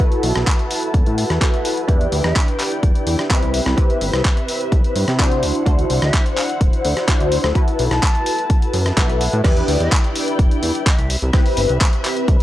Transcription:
Already playing: E4
0.00 E4 F#4 A4 B4 A5
0.12 closed hi-hat
0.23 B1, open hi-hat
0.36 B1, cross-stick, closed hi-hat
0.47 kick, clap, closed hi-hat
0.59 closed hi-hat
0.71 open hi-hat
0.83 closed hi-hat
0.94 E2, kick, closed hi-hat
1.06 A2, closed hi-hat
1.18 open hi-hat
1.30 E2, cross-stick, closed hi-hat
1.41 E4 F#4 A4 B4, kick, clap, closed hi-hat
1.54 closed hi-hat
1.65 open hi-hat
1.77 closed hi-hat
1.88 E2 D4 E4 G4 B4 D5 G5, kick, closed hi-hat
2.01 closed hi-hat
2.12 D2, open hi-hat
2.24 E2 E5, cross-stick, closed hi-hat
2.36 kick, clap, closed hi-hat
2.48 closed hi-hat
2.59 clap, open hi-hat
2.72 closed hi-hat
2.83 E1, kick, closed hi-hat
2.95 closed hi-hat
3.07 E2, open hi-hat
3.19 cross-stick, closed hi-hat
3.29 C4 E4 G4 B4 E5, kick, clap, closed hi-hat
3.43 C2, closed hi-hat
3.54 C4 B4 E5, open hi-hat
3.66 C2, cross-stick, closed hi-hat
3.77 C4 E4 G4 B4, kick, closed hi-hat
3.90 closed hi-hat
4.01 G1, open hi-hat
4.13 C2, cross-stick, closed hi-hat
4.25 kick, clap, closed hi-hat
4.37 closed hi-hat
4.48 open hi-hat
4.61 closed hi-hat
4.72 C2, kick, closed hi-hat
4.84 closed hi-hat
4.96 G2, open hi-hat
5.08 C3, cross-stick, closed hi-hat
5.19 D4 E4 F#4 C5, kick, clap, closed hi-hat
5.32 closed hi-hat
5.42 D2 E4 C5 F#5, open hi-hat
5.55 closed hi-hat
5.66 D2 D4 E4 F#4 C5, kick, closed hi-hat
5.79 closed hi-hat
5.90 C2, open hi-hat
6.02 D2 E5, cross-stick, closed hi-hat
6.14 kick, clap, closed hi-hat
6.26 closed hi-hat
6.37 F#5, clap, open hi-hat
6.49 closed hi-hat
6.61 D1, kick, closed hi-hat
6.73 closed hi-hat
6.85 D2, open hi-hat
6.97 cross-stick, closed hi-hat
7.08 D4 E4 F#4 C5, kick, clap, closed hi-hat
7.20 D2, closed hi-hat
7.32 open hi-hat
7.44 D2, cross-stick, closed hi-hat
7.55 E4 F#4 A4 B4 A5, kick, closed hi-hat
7.68 closed hi-hat
7.79 B1, open hi-hat
7.91 B1 A5, cross-stick, closed hi-hat
8.03 kick, clap, closed hi-hat
8.15 closed hi-hat
8.26 open hi-hat
8.39 closed hi-hat
8.50 kick, closed hi-hat
8.62 closed hi-hat
8.73 F#2, open hi-hat
8.86 cross-stick, closed hi-hat
8.97 B1 E4 F#4 A4 B4, kick, clap, closed hi-hat
9.10 closed hi-hat
9.21 open hi-hat
9.33 A2, closed hi-hat
9.44 E2 D4 E4 G4 B4 D5 G5, kick, cross-stick, closed hi-hat, crash
9.57 closed hi-hat
9.68 D2, open hi-hat
9.80 E2 E5, closed hi-hat
9.92 kick, clap, closed hi-hat
10.04 closed hi-hat
10.16 open hi-hat
10.28 closed hi-hat
10.39 E1, kick, closed hi-hat
10.51 closed hi-hat
10.62 E2, open hi-hat
10.75 closed hi-hat
10.86 E5, kick, clap, closed hi-hat
10.99 C2, closed hi-hat
11.10 C4 B4 E5, open hi-hat
11.22 C2, closed hi-hat
11.33 C4 E4 G4 B4, kick, cross-stick, closed hi-hat
11.46 open hi-hat
11.57 G1, open hi-hat
11.69 C2, closed hi-hat
11.81 kick, clap, closed hi-hat
11.93 closed hi-hat
12.04 clap, open hi-hat
12.17 closed hi-hat
12.28 C2, kick, closed hi-hat

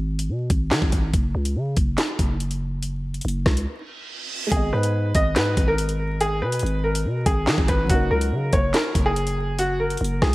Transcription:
Already playing: G#1
0.19 closed hi-hat
0.29 B2
0.50 G#1, kick, closed hi-hat
0.71 D#3, snare, clap
0.82 G#1, kick
0.92 G#1, kick, closed hi-hat
1.13 F#1, kick, closed hi-hat
1.35 C#2
1.45 closed hi-hat
1.56 C#3
1.77 F#1, kick, closed hi-hat
1.98 snare, clap, closed hi-hat
2.19 F#1, kick, closed hi-hat
2.40 closed hi-hat
2.51 closed hi-hat
2.83 closed hi-hat
3.14 closed hi-hat
3.21 F#1, closed hi-hat
3.28 closed hi-hat
3.46 C#2, kick, cross-stick, snare
3.57 closed hi-hat
3.67 reverse cymbal
4.47 G#3 G#4
4.51 G#1 B3 G#4, kick, closed hi-hat
4.56 D#5
4.73 G#2 B4
4.83 closed hi-hat
5.15 G#1 D#5, kick, closed hi-hat
5.36 G#2 B4, snare, clap, closed hi-hat
5.57 G#1, kick, closed hi-hat
5.68 A#4
5.78 closed hi-hat
5.89 closed hi-hat
6.21 G#4, closed hi-hat
6.42 B2 B4
6.52 closed hi-hat
6.59 G#1, closed hi-hat
6.66 closed hi-hat
6.84 A#4
6.95 closed hi-hat
7.05 B2
7.26 G#1 G#4, kick, closed hi-hat
7.47 D#3, snare, clap
7.58 G#1, kick
7.68 G#1 B4, kick, closed hi-hat
7.84 F#3 C#4
7.90 F#1 D#4 F#4, kick, closed hi-hat
7.94 A#4
8.11 C#2 A#4
8.21 closed hi-hat
8.32 C#3
8.53 F#1 C#5, kick, closed hi-hat
8.74 A#4, snare, clap, closed hi-hat
8.95 F#1, kick, closed hi-hat
9.06 G#4
9.16 closed hi-hat
9.27 closed hi-hat
9.59 F#4, closed hi-hat
9.80 A#4
9.90 closed hi-hat
9.97 F#1, closed hi-hat
10.04 closed hi-hat
10.22 C#2 G#4, kick, cross-stick, snare

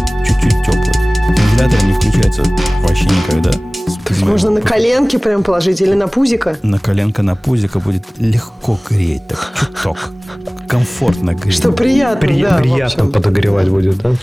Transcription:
Already playing: F#4 A5
0.07 F#1, closed hi-hat
0.29 kick, open hi-hat
0.42 low conga
0.50 F#1, kick, closed hi-hat
0.72 closed hi-hat, low conga
0.85 closed hi-hat
0.93 A1, closed hi-hat
1.15 closed hi-hat
1.28 low conga
1.37 snare, closed hi-hat
1.58 closed hi-hat, high conga
1.71 snare, closed hi-hat
1.79 E1, closed hi-hat
2.01 kick, open hi-hat
2.14 low conga
2.23 kick, closed hi-hat
2.44 closed hi-hat, low conga
2.57 snare, closed hi-hat
2.66 F#1, closed hi-hat
2.88 closed hi-hat
3.01 low conga
3.09 snare, closed hi-hat
3.31 closed hi-hat, high conga
3.44 kick, closed hi-hat
3.52 closed hi-hat
3.74 open hi-hat
3.87 low conga
3.96 F#4 F#5
10.86 A5
11.08 low conga
11.64 low conga
11.94 high conga
12.50 low conga

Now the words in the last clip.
Чуть-чуть теплый. Вентиляторы не включаются вообще никогда. То есть можно на коленки прям положить или на пузико? На коленка, на пузико будет легко греть, так чуток. Комфортно греть. Что приятно, При, да. Приятно подогревать будет, да?